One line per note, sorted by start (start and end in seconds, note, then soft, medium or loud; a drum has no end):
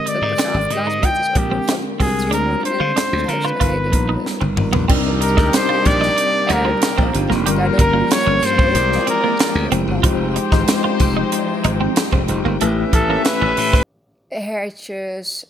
0.00 0.74 D3 medium
0.00 0.74 G#3 medium
0.00 0.74 C4 medium
0.00 0.74 G4 medium
0.00 0.74 A#4 medium
0.00 0.10 D#5 loud
0.06 0.74 D5 medium
0.06 muted clean electric guitar stroke soft
0.06 closed hi-hat medium
0.22 0.33 G#2 medium
0.22 0.34 D#4 medium
0.38 0.50 C4 medium
0.38 snare loud
0.38 closed hi-hat medium
0.54 0.66 G#1 medium
0.70 1.04 G#2 loud
0.70 1.06 D#5 medium
0.70 muted clean electric guitar stroke soft
0.70 closed hi-hat medium
0.87 0.98 D#4 medium
1.03 1.14 D#4 medium
1.03 1.39 G5 loud
1.03 kick medium
1.03 closed hi-hat medium
1.35 1.58 A#1 medium
1.35 1.85 G#3 medium
1.35 1.85 C4 medium
1.35 1.86 D4 medium
1.35 1.86 G4 medium
1.35 1.74 G4 medium
1.35 1.86 A#4 medium
1.35 muted clean electric guitar stroke soft
1.35 kick medium
1.35 closed hi-hat medium
1.51 1.63 C4 medium
1.68 snare loud
1.68 closed hi-hat medium
2.00 2.32 C2 medium
2.00 2.25 G#3 medium
2.00 2.11 C4 medium
2.00 2.25 C4 medium
2.00 2.25 D4 medium
2.00 2.25 G4 medium
2.00 2.31 G#4 medium
2.00 2.25 A#4 medium
2.00 kick medium
2.00 open hi-hat medium
2.31 2.54 D2 loud
2.31 3.31 G#3 medium
2.31 3.32 C4 medium
2.31 2.43 D4 medium
2.31 3.32 D4 medium
2.31 3.32 F4 medium
2.31 2.63 A#4 medium
2.31 3.32 C5 medium
2.31 closed hi-hat medium
2.63 3.31 C5 medium
2.63 muted clean electric guitar stroke soft
2.63 closed hi-hat medium
2.80 2.91 D3 medium
2.80 2.91 F4 medium
2.96 3.08 D4 medium
2.96 snare loud
2.96 closed hi-hat medium
3.13 3.24 D2 medium
3.28 3.51 D3 medium
3.28 3.48 A#4 medium
3.28 muted clean electric guitar stroke soft
3.28 closed hi-hat medium
3.45 3.56 F4 medium
3.45 4.26 B4 medium
3.60 3.93 G1 medium
3.60 3.87 G3 medium
3.60 3.87 B3 medium
3.60 3.87 D#4 medium
3.60 3.72 F4 medium
3.60 3.87 F4 medium
3.60 3.87 A#4 medium
3.60 kick medium
3.60 closed hi-hat medium
3.93 4.15 A#1 medium
3.93 4.43 G3 medium
3.93 4.43 B3 medium
3.93 4.43 D#4 medium
3.93 4.43 F4 medium
3.93 4.43 A#5 medium
3.93 muted clean electric guitar stroke soft
3.93 kick medium
3.93 closed hi-hat medium
4.09 4.20 D#4 medium
4.26 snare medium
4.41 4.58 G1 medium
4.41 4.52 C4 medium
4.41 high tom medium
4.57 4.69 G#1 medium
4.57 4.82 G3 medium
4.57 4.82 B3 medium
4.57 4.83 D#4 medium
4.57 4.83 F4 medium
4.57 4.83 A#4 medium
4.57 muted clean electric guitar stroke soft
4.57 mid tom medium
4.73 4.85 A#1 medium
4.73 4.84 B3 medium
4.73 floor tom medium
4.88 5.38 C2 loud
4.88 7.44 C3 medium
4.88 5.27 G3 loud
4.88 8.72 A#3 medium
4.88 5.00 C4 medium
4.88 5.27 C4 medium
4.88 7.45 C4 medium
4.88 7.11 D4 medium
4.88 5.27 D4 medium
4.88 7.11 D#4 medium
4.88 5.27 D#4 medium
4.88 7.11 G4 medium
4.88 5.27 A#4 loud
4.88 7.45 D5 medium
4.88 13.83 G5 medium
4.88 kick loud
4.88 crash medium
5.21 5.57 A#4 medium
5.21 muted clean electric guitar stroke soft
5.21 closed hi-hat medium
5.37 5.49 D2 medium
5.37 6.37 G3 medium
5.37 6.37 C4 medium
5.37 6.37 D4 medium
5.37 5.49 D#4 medium
5.37 6.38 D#4 medium
5.37 6.38 A#4 medium
5.37 kick loud
5.37 snare soft
5.53 5.88 C5 loud
5.53 snare loud
5.53 closed hi-hat loud
5.69 5.81 F4 medium
5.85 6.08 A#1 loud
5.85 6.54 D5 loud
5.85 muted clean electric guitar stroke soft
5.85 kick medium
5.85 closed hi-hat medium
6.01 6.13 D#4 medium
6.01 snare soft
6.16 muted clean electric guitar stroke medium
6.16 closed hi-hat medium
6.49 6.72 D2 medium
6.49 6.61 D#4 medium
6.49 7.16 A#4 medium
6.49 closed hi-hat medium
6.65 6.77 C4 medium
6.82 snare loud
6.82 closed hi-hat medium
6.98 7.09 A#1 medium
6.98 7.09 C4 medium
6.98 kick medium
7.14 7.26 G1 medium
7.14 7.39 G3 medium
7.14 7.40 C4 medium
7.14 7.40 D4 medium
7.14 7.40 D#4 medium
7.14 7.40 G4 medium
7.14 muted clean electric guitar stroke soft
7.14 closed hi-hat medium
7.30 7.47 F1 medium
7.30 7.41 A#3 medium
7.30 snare soft
7.46 7.69 G1 loud
7.46 8.74 F3 medium
7.46 7.57 G3 medium
7.46 7.84 G3 medium
7.46 8.74 G3 medium
7.46 8.42 G3 medium
7.46 7.84 A#3 medium
7.46 8.74 C#4 medium
7.46 7.84 C#4 medium
7.46 7.84 F4 medium
7.46 8.42 F4 medium
7.46 8.42 A#4 medium
7.46 7.85 A#4 medium
7.46 closed hi-hat loud
7.78 8.01 G1 loud
7.78 8.13 A#4 medium
7.78 muted clean electric guitar stroke soft
7.78 kick medium
7.78 closed hi-hat medium
7.94 8.75 G3 medium
7.94 8.05 A#3 medium
7.94 8.75 A#3 medium
7.94 8.75 C#4 medium
7.94 8.75 F4 medium
7.94 8.75 G4 medium
8.11 8.47 C#5 loud
8.11 snare loud
8.11 closed hi-hat medium
8.27 8.38 G1 medium
8.27 8.38 C#4 medium
8.42 8.76 G2 loud
8.42 9.09 C5 loud
8.42 muted clean electric guitar stroke soft
8.42 closed hi-hat medium
8.58 8.70 C4 medium
8.58 kick medium
8.75 8.97 C2 loud
8.75 10.03 E3 medium
8.75 9.52 G#3 medium
8.75 10.03 G#3 medium
8.75 9.70 A#3 medium
8.75 10.03 A#3 medium
8.75 9.52 C4 medium
8.75 12.58 C4 medium
8.75 9.53 E4 medium
8.75 9.53 G4 medium
8.75 9.70 G#4 medium
8.75 9.53 A#4 medium
8.75 9.70 D5 loud
8.75 muted clean electric guitar stroke soft
8.75 closed hi-hat medium
8.92 snare soft
9.07 9.18 C4 medium
9.07 9.69 A#4 medium
9.07 closed hi-hat medium
9.24 9.35 A#3 medium
9.39 snare loud
9.39 closed hi-hat medium
9.55 9.66 D2 medium
9.71 9.83 F1 medium
9.71 9.96 G#3 medium
9.71 9.97 C4 medium
9.71 9.83 C4 medium
9.71 9.97 E4 medium
9.71 9.97 G4 medium
9.71 9.97 C5 medium
9.71 closed hi-hat medium
9.87 9.99 G1 medium
10.03 10.37 F1 loud
10.03 12.59 F3 medium
10.03 12.25 G#3 medium
10.03 10.41 G#3 loud
10.03 12.59 G#3 medium
10.03 10.41 D#4 medium
10.03 12.59 D#4 medium
10.03 10.15 F4 medium
10.03 10.41 F4 medium
10.03 12.25 G4 medium
10.03 10.41 G4 medium
10.03 12.25 C5 medium
10.03 10.42 C5 loud
10.03 kick loud
10.03 closed hi-hat loud
10.36 muted clean electric guitar stroke medium
10.36 closed hi-hat medium
10.52 10.63 G#1 medium
10.52 11.52 G#3 loud
10.52 10.63 D#4 medium
10.52 11.52 D#4 medium
10.52 11.52 F4 medium
10.52 11.52 G4 medium
10.52 11.52 C5 loud
10.52 kick loud
10.52 snare soft
10.68 snare loud
10.68 closed hi-hat loud
10.84 10.95 F4 medium
11.00 11.22 F1 medium
11.00 muted clean electric guitar stroke soft
11.00 kick medium
11.00 closed hi-hat medium
11.17 11.28 D#4 medium
11.32 muted clean electric guitar stroke soft
11.32 closed hi-hat medium
11.64 11.87 G#1 loud
11.64 11.76 D#4 medium
11.64 closed hi-hat medium
11.81 11.92 C4 medium
11.96 snare loud
11.96 closed hi-hat medium
12.12 12.23 F1 medium
12.12 12.24 C4 medium
12.12 kick medium
12.28 12.40 F1 medium
12.28 12.53 G#3 medium
12.28 12.53 D#4 medium
12.28 12.54 F4 medium
12.28 12.54 G4 medium
12.28 12.54 C5 medium
12.28 muted clean electric guitar stroke soft
12.28 closed hi-hat medium
12.45 12.56 G1 loud
12.45 12.56 A#3 medium
12.61 12.83 A1 loud
12.61 13.83 E3 medium
12.61 12.98 A3 loud
12.61 12.73 A3 medium
12.61 13.83 A3 medium
12.61 13.83 B3 medium
12.61 12.98 C#4 medium
12.61 13.83 C#4 medium
12.61 12.98 E4 medium
12.61 12.99 G4 medium
12.61 12.99 B4 loud
12.61 13.83 B4 medium
12.61 13.83 E5 loud
12.61 closed hi-hat medium
12.93 13.15 A1 loud
12.93 13.24 A4 medium
12.93 muted clean electric guitar stroke soft
12.93 kick medium
12.93 closed hi-hat medium
13.09 13.83 A3 medium
13.09 13.21 A#3 medium
13.09 13.83 C#4 medium
13.09 13.83 E4 medium
13.09 13.83 G4 medium
13.09 13.83 C#5 medium
13.25 13.83 B4 medium
13.25 snare loud
13.25 closed hi-hat medium
13.42 13.53 A1 medium
13.42 13.53 C#4 medium
13.57 13.80 A2 loud
13.57 muted clean electric guitar stroke soft
13.57 open hi-hat medium
13.73 13.83 C4 medium
13.73 kick loud
13.73 snare soft